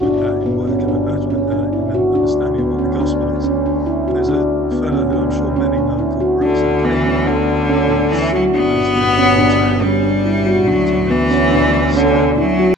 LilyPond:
<<
  \new Staff \with { instrumentName = "Handpan" } { \time 5/4 \key g \lydian \tempo 4 = 141 d'4 b8 cis'8 d'4 cis'8 d'8 e'8 fis'8 | d'4 b8 cis'8 d'4 cis'8 d'8 e'8 fis'8 | d'4 b8 cis'8 d'4 cis'8 d'8 e'8 fis'8 | d'4 b8 cis'8 d'4 cis'8 d'8 e'8 fis'8 |
d'4 b8 cis'8 d'4 cis'8 d'8 e'8 fis'8 | d'4 b8 cis'8 d'4 cis'8 d'8 e'8 fis'8 | }
  \new Staff \with { instrumentName = "Cello" } { \clef bass \time 5/4 \key g \lydian r1 r4 | r1 r4 | r1 r4 | d4 e4 d2 e8 fis8 |
b2. g2 | fis4 e2 d4 fis4 | }
  \new Staff \with { instrumentName = "Double bass" } { \clef bass \time 5/4 \key g \lydian g,,1~ g,,4 | d,1~ d,4 | d,1~ d,4 | d,1~ d,4 |
g,,1~ g,,4 | d,1~ d,4 | }
>>